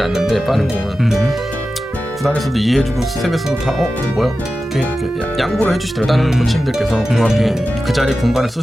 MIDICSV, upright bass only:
0, 0, Header, 1, 2, 480
1, 0, Start_track
1, 0, Tempo, 411241
1, 1282, Time_signature, 4, 2, 24, 8
1, 9913, End_track
2, 0, Start_track
2, 0, Title_t, "Upright bass"
2, 0, Program_c, 0, 32
2, 0, Note_on_c, 0, 32, 80
2, 123, Note_off_c, 0, 32, 0
2, 321, Note_on_c, 0, 39, 81
2, 1089, Note_off_c, 0, 39, 0
2, 1283, Note_on_c, 0, 33, 81
2, 2050, Note_off_c, 0, 33, 0
2, 2257, Note_on_c, 0, 38, 82
2, 3019, Note_off_c, 0, 38, 0
2, 3199, Note_on_c, 0, 31, 72
2, 3584, Note_off_c, 0, 31, 0
2, 3683, Note_on_c, 0, 33, 78
2, 4090, Note_off_c, 0, 33, 0
2, 4166, Note_on_c, 0, 34, 74
2, 4572, Note_off_c, 0, 34, 0
2, 4645, Note_on_c, 0, 36, 81
2, 5052, Note_off_c, 0, 36, 0
2, 5122, Note_on_c, 0, 38, 80
2, 5890, Note_off_c, 0, 38, 0
2, 6086, Note_on_c, 0, 31, 83
2, 6853, Note_off_c, 0, 31, 0
2, 7024, Note_on_c, 0, 36, 84
2, 7415, Note_off_c, 0, 36, 0
2, 7519, Note_on_c, 0, 39, 87
2, 7928, Note_off_c, 0, 39, 0
2, 7985, Note_on_c, 0, 38, 83
2, 8400, Note_off_c, 0, 38, 0
2, 8485, Note_on_c, 0, 36, 76
2, 8892, Note_off_c, 0, 36, 0
2, 8949, Note_on_c, 0, 35, 84
2, 9723, Note_off_c, 0, 35, 0
2, 9913, End_track
0, 0, End_of_file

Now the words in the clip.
않는데 빠른 공은 음. 구단에서도 이해해주고 스텝에서도 다어 뭐야 이그 야- 양보를 해주시더라고요. 다른 음. 코치님들께서 고맙게 음. 그 자리 공간을 쓸